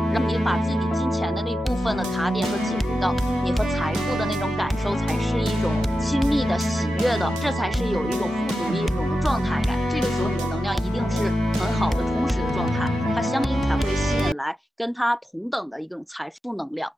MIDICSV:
0, 0, Header, 1, 8, 480
1, 0, Start_track
1, 0, Tempo, 759494
1, 1052, Time_signature, 4, 2, 24, 8
1, 9050, End_track
2, 0, Start_track
2, 0, Title_t, "Analog synth pad"
2, 0, Program_c, 0, 89
2, 0, Note_on_c, 0, 69, 67
2, 0, Note_on_c, 0, 73, 61
2, 0, Note_on_c, 0, 83, 68
2, 1031, Note_off_c, 0, 69, 0
2, 1031, Note_off_c, 0, 73, 0
2, 1053, Note_on_c, 0, 74, 58
2, 1055, Note_on_c, 0, 66, 64
2, 2946, Note_off_c, 0, 83, 0
2, 2953, Note_off_c, 0, 74, 0
2, 2954, Note_off_c, 0, 66, 0
2, 2978, Note_on_c, 0, 73, 59
2, 2980, Note_on_c, 0, 69, 62
2, 2981, Note_on_c, 0, 83, 70
2, 4876, Note_off_c, 0, 73, 0
2, 4877, Note_off_c, 0, 69, 0
2, 4892, Note_on_c, 0, 74, 60
2, 4898, Note_on_c, 0, 66, 61
2, 6792, Note_off_c, 0, 74, 0
2, 6796, Note_off_c, 0, 66, 0
2, 6815, Note_on_c, 0, 69, 68
2, 6816, Note_on_c, 0, 73, 56
2, 8711, Note_off_c, 0, 83, 0
2, 8714, Note_off_c, 0, 69, 0
2, 8715, Note_off_c, 0, 73, 0
2, 8729, Note_on_c, 0, 83, 80
2, 8730, Note_on_c, 0, 55, 65
2, 8734, Note_on_c, 0, 78, 64
2, 9050, Note_off_c, 0, 55, 0
2, 9050, Note_off_c, 0, 78, 0
2, 9050, Note_off_c, 0, 83, 0
2, 9050, End_track
3, 0, Start_track
3, 0, Title_t, "Clean electric guitar"
3, 0, Program_c, 1, 27
3, 8725, Note_on_c, 1, 55, 79
3, 8729, Note_on_c, 1, 59, 82
3, 8732, Note_on_c, 1, 62, 90
3, 8737, Note_on_c, 1, 66, 90
3, 9050, Note_off_c, 1, 55, 0
3, 9050, Note_off_c, 1, 59, 0
3, 9050, Note_off_c, 1, 62, 0
3, 9050, Note_off_c, 1, 66, 0
3, 9050, End_track
4, 0, Start_track
4, 0, Title_t, "Grand piano"
4, 0, Program_c, 2, 0
4, 0, Control_c, 2, 64, 127
4, 0, Note_on_c, 2, 57, 49
4, 0, Note_on_c, 2, 64, 49
4, 82, Note_off_c, 2, 57, 0
4, 92, Note_on_c, 2, 57, 49
4, 566, Note_off_c, 2, 64, 0
4, 576, Note_on_c, 2, 64, 46
4, 1026, Note_off_c, 2, 57, 0
4, 1039, Note_off_c, 2, 64, 0
4, 1056, Note_on_c, 2, 59, 63
4, 1061, Control_c, 2, 64, 0
4, 1176, Control_c, 2, 64, 127
4, 1291, Note_on_c, 2, 66, 43
4, 1525, Note_off_c, 2, 59, 0
4, 1535, Note_on_c, 2, 59, 47
4, 1768, Note_off_c, 2, 66, 0
4, 1778, Note_on_c, 2, 66, 47
4, 2008, Note_off_c, 2, 59, 0
4, 2018, Note_on_c, 2, 59, 52
4, 2490, Note_off_c, 2, 66, 0
4, 2500, Note_on_c, 2, 66, 47
4, 2949, Note_off_c, 2, 59, 0
4, 2961, Note_off_c, 2, 66, 0
4, 2979, Note_on_c, 2, 57, 62
4, 2980, Control_c, 2, 64, 0
4, 3102, Control_c, 2, 64, 127
4, 3212, Note_on_c, 2, 64, 43
4, 3447, Note_off_c, 2, 57, 0
4, 3456, Note_on_c, 2, 57, 49
4, 3686, Note_off_c, 2, 64, 0
4, 3695, Note_on_c, 2, 64, 53
4, 3925, Note_off_c, 2, 57, 0
4, 3935, Note_on_c, 2, 57, 53
4, 4403, Note_off_c, 2, 64, 0
4, 4413, Note_on_c, 2, 64, 48
4, 4868, Note_off_c, 2, 57, 0
4, 4878, Note_off_c, 2, 64, 0
4, 4895, Note_on_c, 2, 59, 62
4, 4899, Control_c, 2, 64, 0
4, 5009, Control_c, 2, 64, 127
4, 5135, Note_on_c, 2, 66, 44
4, 5367, Note_off_c, 2, 59, 0
4, 5377, Note_on_c, 2, 59, 47
4, 5610, Note_off_c, 2, 66, 0
4, 5619, Note_on_c, 2, 66, 49
4, 5850, Note_off_c, 2, 59, 0
4, 5859, Note_on_c, 2, 59, 52
4, 6327, Note_off_c, 2, 66, 0
4, 6337, Note_on_c, 2, 66, 47
4, 6790, Note_off_c, 2, 59, 0
4, 6800, Note_off_c, 2, 66, 0
4, 6810, Note_on_c, 2, 57, 64
4, 6821, Control_c, 2, 64, 0
4, 6947, Control_c, 2, 64, 127
4, 7056, Note_on_c, 2, 64, 46
4, 7294, Note_off_c, 2, 57, 0
4, 7304, Note_on_c, 2, 57, 48
4, 7524, Note_off_c, 2, 64, 0
4, 7534, Note_on_c, 2, 64, 50
4, 7763, Note_off_c, 2, 57, 0
4, 7772, Note_on_c, 2, 57, 53
4, 8243, Note_off_c, 2, 64, 0
4, 8252, Note_on_c, 2, 64, 50
4, 8706, Note_off_c, 2, 57, 0
4, 8717, Note_off_c, 2, 64, 0
4, 8729, Note_on_c, 2, 55, 66
4, 8741, Control_c, 2, 64, 0
4, 8864, Control_c, 2, 64, 127
4, 8961, Note_off_c, 2, 55, 0
4, 8971, Note_on_c, 2, 55, 52
4, 9050, Note_off_c, 2, 55, 0
4, 9050, End_track
5, 0, Start_track
5, 0, Title_t, "Cello"
5, 0, Program_c, 3, 42
5, 0, Note_on_c, 3, 57, 80
5, 796, Note_off_c, 3, 57, 0
5, 1063, Note_on_c, 3, 54, 76
5, 1189, Note_on_c, 3, 55, 66
5, 1198, Note_off_c, 3, 54, 0
5, 1305, Note_on_c, 3, 54, 69
5, 1315, Note_off_c, 3, 55, 0
5, 1543, Note_on_c, 3, 57, 79
5, 1552, Note_off_c, 3, 54, 0
5, 1788, Note_on_c, 3, 59, 87
5, 1797, Note_off_c, 3, 57, 0
5, 2260, Note_off_c, 3, 59, 0
5, 2266, Note_on_c, 3, 62, 84
5, 2483, Note_off_c, 3, 62, 0
5, 2507, Note_on_c, 3, 62, 88
5, 2835, Note_off_c, 3, 62, 0
5, 2990, Note_on_c, 3, 57, 88
5, 3109, Note_on_c, 3, 61, 76
5, 3119, Note_off_c, 3, 57, 0
5, 3221, Note_on_c, 3, 59, 79
5, 3230, Note_off_c, 3, 61, 0
5, 3456, Note_off_c, 3, 59, 0
5, 3467, Note_on_c, 3, 57, 77
5, 3683, Note_off_c, 3, 57, 0
5, 3705, Note_on_c, 3, 57, 81
5, 4633, Note_off_c, 3, 57, 0
5, 4906, Note_on_c, 3, 54, 83
5, 5022, Note_on_c, 3, 55, 73
5, 5031, Note_off_c, 3, 54, 0
5, 5092, Note_off_c, 3, 55, 0
5, 5099, Note_on_c, 3, 59, 60
5, 5145, Note_on_c, 3, 57, 81
5, 5154, Note_off_c, 3, 59, 0
5, 5386, Note_on_c, 3, 59, 87
5, 5395, Note_off_c, 3, 57, 0
5, 5502, Note_on_c, 3, 52, 76
5, 5511, Note_off_c, 3, 59, 0
5, 5623, Note_on_c, 3, 54, 80
5, 5633, Note_off_c, 3, 52, 0
5, 5856, Note_off_c, 3, 54, 0
5, 5860, Note_on_c, 3, 54, 78
5, 5982, Note_on_c, 3, 57, 82
5, 5991, Note_off_c, 3, 54, 0
5, 6101, Note_on_c, 3, 59, 88
5, 6110, Note_off_c, 3, 57, 0
5, 6576, Note_off_c, 3, 59, 0
5, 6821, Note_on_c, 3, 54, 77
5, 6928, Note_off_c, 3, 54, 0
5, 6941, Note_on_c, 3, 55, 71
5, 7016, Note_on_c, 3, 59, 58
5, 7025, Note_off_c, 3, 55, 0
5, 7060, Note_on_c, 3, 57, 85
5, 7070, Note_off_c, 3, 59, 0
5, 7534, Note_off_c, 3, 57, 0
5, 7538, Note_on_c, 3, 59, 90
5, 8229, Note_off_c, 3, 59, 0
5, 8252, Note_on_c, 3, 57, 74
5, 8370, Note_on_c, 3, 59, 73
5, 8380, Note_off_c, 3, 57, 0
5, 8490, Note_on_c, 3, 61, 86
5, 8500, Note_off_c, 3, 59, 0
5, 8728, Note_off_c, 3, 61, 0
5, 8731, Note_on_c, 3, 62, 117
5, 9050, Note_off_c, 3, 62, 0
5, 9050, End_track
6, 0, Start_track
6, 0, Title_t, "Fretless electric bass"
6, 0, Program_c, 4, 35
6, 0, Note_on_c, 4, 40, 77
6, 1053, Note_off_c, 4, 40, 0
6, 1053, Note_on_c, 4, 35, 78
6, 1747, Note_off_c, 4, 35, 0
6, 1771, Note_on_c, 4, 30, 68
6, 2946, Note_off_c, 4, 30, 0
6, 2973, Note_on_c, 4, 33, 92
6, 3667, Note_off_c, 4, 33, 0
6, 3693, Note_on_c, 4, 40, 73
6, 4892, Note_off_c, 4, 40, 0
6, 4892, Note_on_c, 4, 35, 81
6, 5587, Note_off_c, 4, 35, 0
6, 5612, Note_on_c, 4, 30, 72
6, 6786, Note_off_c, 4, 30, 0
6, 6810, Note_on_c, 4, 33, 92
6, 7505, Note_off_c, 4, 33, 0
6, 7534, Note_on_c, 4, 40, 69
6, 8347, Note_off_c, 4, 40, 0
6, 8494, Note_on_c, 4, 37, 69
6, 8716, Note_off_c, 4, 37, 0
6, 8733, Note_on_c, 4, 31, 105
6, 9050, Note_off_c, 4, 31, 0
6, 9050, End_track
7, 0, Start_track
7, 0, Title_t, "Downlifter"
7, 0, Program_c, 5, 103
7, 8732, Note_on_c, 5, 60, 77
7, 9050, Note_off_c, 5, 60, 0
7, 9050, End_track
8, 0, Start_track
8, 0, Title_t, "Drums"
8, 1052, Note_on_c, 9, 36, 89
8, 1052, Note_on_c, 9, 42, 67
8, 1115, Note_off_c, 9, 36, 0
8, 1115, Note_off_c, 9, 42, 0
8, 1290, Note_on_c, 9, 42, 61
8, 1353, Note_off_c, 9, 42, 0
8, 1529, Note_on_c, 9, 42, 69
8, 1538, Note_on_c, 9, 38, 93
8, 1592, Note_off_c, 9, 42, 0
8, 1601, Note_off_c, 9, 38, 0
8, 1771, Note_on_c, 9, 42, 54
8, 1772, Note_on_c, 9, 36, 75
8, 1834, Note_off_c, 9, 42, 0
8, 1836, Note_off_c, 9, 36, 0
8, 2012, Note_on_c, 9, 36, 74
8, 2013, Note_on_c, 9, 42, 80
8, 2075, Note_off_c, 9, 36, 0
8, 2076, Note_off_c, 9, 42, 0
8, 2253, Note_on_c, 9, 42, 60
8, 2254, Note_on_c, 9, 36, 78
8, 2316, Note_off_c, 9, 42, 0
8, 2317, Note_off_c, 9, 36, 0
8, 2494, Note_on_c, 9, 42, 75
8, 2499, Note_on_c, 9, 38, 81
8, 2557, Note_off_c, 9, 42, 0
8, 2563, Note_off_c, 9, 38, 0
8, 2731, Note_on_c, 9, 42, 55
8, 2794, Note_off_c, 9, 42, 0
8, 2973, Note_on_c, 9, 36, 92
8, 2973, Note_on_c, 9, 42, 70
8, 3036, Note_off_c, 9, 36, 0
8, 3036, Note_off_c, 9, 42, 0
8, 3210, Note_on_c, 9, 42, 60
8, 3274, Note_off_c, 9, 42, 0
8, 3449, Note_on_c, 9, 42, 71
8, 3458, Note_on_c, 9, 38, 90
8, 3512, Note_off_c, 9, 42, 0
8, 3521, Note_off_c, 9, 38, 0
8, 3689, Note_on_c, 9, 42, 60
8, 3692, Note_on_c, 9, 36, 78
8, 3752, Note_off_c, 9, 42, 0
8, 3756, Note_off_c, 9, 36, 0
8, 3931, Note_on_c, 9, 36, 76
8, 3934, Note_on_c, 9, 42, 75
8, 3994, Note_off_c, 9, 36, 0
8, 3998, Note_off_c, 9, 42, 0
8, 4174, Note_on_c, 9, 42, 59
8, 4237, Note_off_c, 9, 42, 0
8, 4418, Note_on_c, 9, 42, 71
8, 4424, Note_on_c, 9, 38, 81
8, 4481, Note_off_c, 9, 42, 0
8, 4487, Note_off_c, 9, 38, 0
8, 4651, Note_on_c, 9, 42, 54
8, 4714, Note_off_c, 9, 42, 0
8, 4891, Note_on_c, 9, 36, 94
8, 4892, Note_on_c, 9, 42, 68
8, 4954, Note_off_c, 9, 36, 0
8, 4955, Note_off_c, 9, 42, 0
8, 5129, Note_on_c, 9, 42, 61
8, 5192, Note_off_c, 9, 42, 0
8, 5365, Note_on_c, 9, 42, 73
8, 5374, Note_on_c, 9, 38, 90
8, 5428, Note_off_c, 9, 42, 0
8, 5438, Note_off_c, 9, 38, 0
8, 5609, Note_on_c, 9, 42, 55
8, 5611, Note_on_c, 9, 36, 77
8, 5672, Note_off_c, 9, 42, 0
8, 5674, Note_off_c, 9, 36, 0
8, 5849, Note_on_c, 9, 36, 79
8, 5849, Note_on_c, 9, 42, 82
8, 5912, Note_off_c, 9, 42, 0
8, 5913, Note_off_c, 9, 36, 0
8, 6091, Note_on_c, 9, 42, 59
8, 6092, Note_on_c, 9, 36, 77
8, 6154, Note_off_c, 9, 42, 0
8, 6155, Note_off_c, 9, 36, 0
8, 6332, Note_on_c, 9, 42, 72
8, 6338, Note_on_c, 9, 38, 86
8, 6395, Note_off_c, 9, 42, 0
8, 6401, Note_off_c, 9, 38, 0
8, 6566, Note_on_c, 9, 42, 52
8, 6629, Note_off_c, 9, 42, 0
8, 6810, Note_on_c, 9, 36, 99
8, 6810, Note_on_c, 9, 42, 75
8, 6873, Note_off_c, 9, 42, 0
8, 6874, Note_off_c, 9, 36, 0
8, 7053, Note_on_c, 9, 42, 60
8, 7116, Note_off_c, 9, 42, 0
8, 7292, Note_on_c, 9, 42, 68
8, 7301, Note_on_c, 9, 38, 92
8, 7355, Note_off_c, 9, 42, 0
8, 7365, Note_off_c, 9, 38, 0
8, 7530, Note_on_c, 9, 42, 54
8, 7532, Note_on_c, 9, 36, 74
8, 7593, Note_off_c, 9, 42, 0
8, 7595, Note_off_c, 9, 36, 0
8, 7772, Note_on_c, 9, 36, 77
8, 7774, Note_on_c, 9, 48, 43
8, 7835, Note_off_c, 9, 36, 0
8, 7838, Note_off_c, 9, 48, 0
8, 7895, Note_on_c, 9, 48, 41
8, 7959, Note_off_c, 9, 48, 0
8, 8013, Note_on_c, 9, 47, 56
8, 8076, Note_off_c, 9, 47, 0
8, 8133, Note_on_c, 9, 47, 52
8, 8196, Note_off_c, 9, 47, 0
8, 8494, Note_on_c, 9, 43, 85
8, 8557, Note_off_c, 9, 43, 0
8, 8613, Note_on_c, 9, 43, 67
8, 8676, Note_off_c, 9, 43, 0
8, 8732, Note_on_c, 9, 36, 109
8, 8733, Note_on_c, 9, 49, 88
8, 8795, Note_off_c, 9, 36, 0
8, 8797, Note_off_c, 9, 49, 0
8, 8970, Note_on_c, 9, 51, 59
8, 9033, Note_off_c, 9, 51, 0
8, 9050, End_track
0, 0, End_of_file